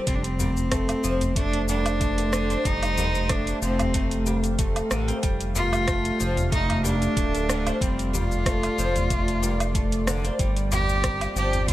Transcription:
Already playing: C4 F4
0.07 F1 G3 A3 C4, kick, closed hi-hat, cabasa
0.15 D4
0.22 C4, closed hi-hat, cabasa
0.39 G3, tabla na, tabla ge, cabasa
0.55 C5, cabasa
0.69 A3 G4, kick, cross-stick, closed hi-hat, tabla tin, cabasa
0.89 closed hi-hat, cabasa, low woodblock
1.04 F1 F3, cabasa
1.21 closed hi-hat, tabla ge, cabasa
1.36 A3 D4, kick, closed hi-hat, cabasa
1.53 closed hi-hat, tabla ge
1.68 G3 D4, tabla na, tabla tin, cabasa
1.86 closed hi-hat, cabasa, low woodblock
2.01 A3, kick, closed hi-hat, cabasa
2.18 closed hi-hat, tabla tin, cabasa
2.33 D3, cross-stick, cabasa
2.40 F5
2.50 C4, closed hi-hat, cabasa
2.65 F1 G3 D#4, kick, closed hi-hat, cabasa
2.83 closed hi-hat, cabasa, low woodblock
2.97 G3, tabla na, tabla ge, cabasa
3.15 cabasa
3.29 A3 D4, kick, cross-stick, closed hi-hat, cabasa
3.47 closed hi-hat, cabasa
3.62 F1 F3 C4, cabasa
3.79 closed hi-hat, tabla ge, cabasa, low woodblock
3.94 A3, kick, closed hi-hat, cabasa
4.11 closed hi-hat, cabasa
4.26 G3, tabla na, cabasa
4.44 closed hi-hat, cabasa
4.59 A3, kick, closed hi-hat, cabasa
4.76 closed hi-hat, cabasa, low woodblock
4.91 A1 D3, cross-stick, tabla na, cabasa
5.08 C4, closed hi-hat, tabla na, tabla tin, cabasa
5.23 F1 G3, kick, closed hi-hat, cabasa
5.41 closed hi-hat, cabasa
5.55 G3 F4, tabla na, tabla ge, cabasa
5.73 cabasa, low woodblock
5.88 A3, kick, cross-stick, closed hi-hat, cabasa
5.97 D5
6.05 closed hi-hat, cabasa
6.20 F1 F3, cabasa
6.37 closed hi-hat, tabla ge, cabasa
6.52 A3 D#4, kick, closed hi-hat, cabasa
6.70 closed hi-hat, tabla ge, low woodblock
6.84 G3 D4, tabla na, tabla tin, cabasa
7.02 closed hi-hat, cabasa
7.17 D1 A3, kick, closed hi-hat, cabasa
7.34 closed hi-hat, tabla tin, cabasa
7.49 D3, cross-stick, cabasa
7.66 C4, closed hi-hat, cabasa, low woodblock
7.81 F1 G3 C4, kick, closed hi-hat, cabasa
7.99 closed hi-hat, cabasa
8.13 G3 F4, tabla na, tabla ge, cabasa
8.32 cabasa
8.46 A3, kick, cross-stick, closed hi-hat, tabla tin, cabasa
8.63 closed hi-hat, cabasa, low woodblock
8.78 F1 F3, cabasa
8.96 closed hi-hat, tabla ge, cabasa
9.10 A3, kick, closed hi-hat, tabla ge, cabasa
9.28 closed hi-hat, cabasa
9.43 G3, tabla na, cabasa
9.60 closed hi-hat, cabasa, low woodblock
9.75 A3, kick, closed hi-hat, cabasa
9.92 closed hi-hat, cabasa
10.07 D3, cross-stick, tabla na, cabasa
10.25 C4, closed hi-hat, tabla na, tabla tin, cabasa
10.39 G1 G3, kick, closed hi-hat, cabasa
10.57 closed hi-hat, cabasa
10.72 G3 G4, tabla na, tabla ge, cabasa
10.77 C4
10.89 cabasa
11.04 A#3, kick, cross-stick, closed hi-hat, tabla tin, cabasa
11.15 F4
11.21 closed hi-hat, cabasa, low woodblock
11.36 G1 F3 G4, cabasa
11.53 closed hi-hat, tabla ge, cabasa
11.68 A#3 F4, kick, closed hi-hat, cabasa

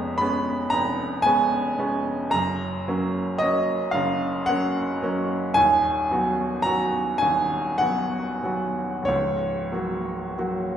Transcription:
Already playing: F1 F2 G#3 B3 C#4 A#5
0.18 G#3 B3 C#4 B5
0.70 F1 F2 A#5
1.22 G#3 B3 C#4 G#5
1.79 G#3 B3 C#4
2.30 F#2 A#5
2.34 F#1
2.88 F#3 A#3 C#4
3.38 F#3 D#5
3.43 A#3 C#4
3.91 F#1 F#2 F5
4.46 F#3 A#3 C#4 F#5
5.02 F#3 A#3 C#4
5.54 D#1 D#2 G#5
6.11 F#3 B3 F#4
6.62 F#3 B3 F#4 A#5
7.18 D#1 D#2 G#5
7.78 F#3 B3 F#4 F#5
8.44 F#3 B3 F#4
9.03 C#1 C#5
9.08 C#2
9.72 F#3 A#3 F#4
10.38 F#3 A#3 F#4

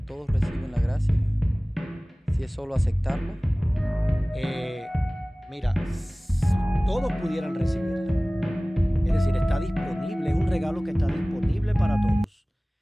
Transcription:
0.09 closed hi-hat
0.29 F#1, kick
0.42 snare, closed hi-hat
0.76 G#1, kick, closed hi-hat
1.09 kick, closed hi-hat
1.42 kick, closed hi-hat
1.77 snare, closed hi-hat
2.09 closed hi-hat
2.28 kick
2.42 closed hi-hat
2.76 F#1, kick, closed hi-hat
3.09 snare, closed hi-hat
3.43 G1, kick, closed hi-hat
3.62 kick
3.75 G#1 D#5, closed hi-hat
4.09 kick, closed hi-hat
4.43 F#5, snare, closed hi-hat
4.61 E5
4.76 F#5, closed hi-hat
4.95 kick
5.09 closed hi-hat
5.42 closed hi-hat
5.63 F#1
5.76 snare, closed hi-hat
6.09 closed hi-hat
6.29 F1
6.42 F#1 F#3 G#5, kick, closed hi-hat
6.75 kick, closed hi-hat
6.96 F#5
7.10 F#3 E5, snare, closed hi-hat
7.42 E4, closed hi-hat
7.61 C#5, kick
7.76 F#3, closed hi-hat
8.07 A1 D#5, kick, closed hi-hat
8.42 F#3, snare, closed hi-hat
8.76 F1, kick, closed hi-hat
8.96 kick
9.09 F#1 F#3 E5, closed hi-hat
9.42 kick, closed hi-hat
9.75 F#3 F#5, snare, closed hi-hat
9.95 E5
10.09 E4 F#5, closed hi-hat
10.28 kick
10.41 F#3, kick, closed hi-hat
10.76 closed hi-hat
10.95 F#1, kick
11.09 F#3, snare, closed hi-hat
11.43 G#1, kick, closed hi-hat
11.75 G#3 G#5, kick, closed hi-hat
12.09 kick, closed hi-hat

